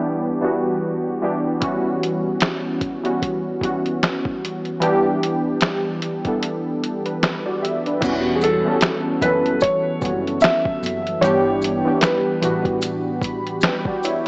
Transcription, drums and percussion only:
1.62 kick, closed hi-hat
2.03 closed hi-hat
2.41 finger snap, snare, closed hi-hat
2.81 kick, closed hi-hat
3.05 closed hi-hat
3.22 kick, closed hi-hat
3.61 kick, closed hi-hat
3.86 closed hi-hat
4.03 finger snap, snare, closed hi-hat
4.25 kick
4.45 closed hi-hat
4.65 closed hi-hat
4.82 closed hi-hat
5.23 closed hi-hat
5.61 finger snap, snare, closed hi-hat
6.02 closed hi-hat
6.25 kick, closed hi-hat
6.43 closed hi-hat
6.84 closed hi-hat
7.06 closed hi-hat
7.23 finger snap, snare, closed hi-hat
7.65 closed hi-hat
7.86 closed hi-hat
8.02 kick, closed hi-hat, crash, maracas
8.41 closed hi-hat, maracas
8.81 finger snap, snare, closed hi-hat, maracas
9.21 kick, closed hi-hat, maracas
9.46 closed hi-hat
9.61 kick, closed hi-hat, maracas
10.01 kick, closed hi-hat, maracas
10.27 closed hi-hat
10.41 snare, closed hi-hat, maracas
10.45 finger snap
10.65 kick
10.83 closed hi-hat, maracas
11.07 closed hi-hat
11.22 closed hi-hat, maracas
11.62 closed hi-hat, maracas
12.01 finger snap, snare, closed hi-hat, maracas
12.42 closed hi-hat, maracas
12.65 kick, closed hi-hat
12.82 closed hi-hat, maracas
13.22 kick, closed hi-hat, maracas
13.47 closed hi-hat
13.61 finger snap, snare, closed hi-hat, maracas
13.85 kick
14.03 closed hi-hat, maracas

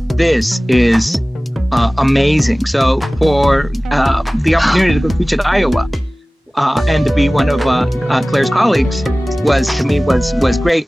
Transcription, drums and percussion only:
0.10 kick, closed hi-hat
0.41 closed hi-hat
0.72 kick, closed hi-hat
0.93 clap, closed hi-hat
1.14 kick, closed hi-hat
1.46 closed hi-hat
1.56 kick
1.77 kick, closed hi-hat
2.08 closed hi-hat
2.39 kick, closed hi-hat
2.60 closed hi-hat
2.81 kick, closed hi-hat
3.02 clap, closed hi-hat
3.13 kick
3.23 open hi-hat
3.43 kick, closed hi-hat
3.75 closed hi-hat
4.06 kick, closed hi-hat
4.27 clap, closed hi-hat
4.47 kick, closed hi-hat
4.79 closed hi-hat
4.89 kick
5.10 kick, closed hi-hat
5.41 closed hi-hat
5.72 kick, closed hi-hat
5.93 kick, snare
6.77 kick, closed hi-hat, crash
7.08 kick, closed hi-hat
7.39 kick, cross-stick, closed hi-hat
7.50 closed hi-hat
7.60 clap
7.81 kick
7.92 closed hi-hat
8.23 closed hi-hat
8.34 closed hi-hat
8.43 closed hi-hat
8.75 kick, closed hi-hat
9.05 kick, cross-stick, closed hi-hat
9.27 closed hi-hat
9.38 closed hi-hat
9.47 kick, closed hi-hat
9.59 closed hi-hat
9.68 clap
9.79 closed hi-hat
9.89 kick, open hi-hat
10.10 kick, closed hi-hat
10.41 kick, closed hi-hat

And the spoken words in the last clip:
this is uh, amazing. So for uh, the opportunity to go teach at Iowa uh, and to be one of uh, uh, Claire's colleagues was to me was was great.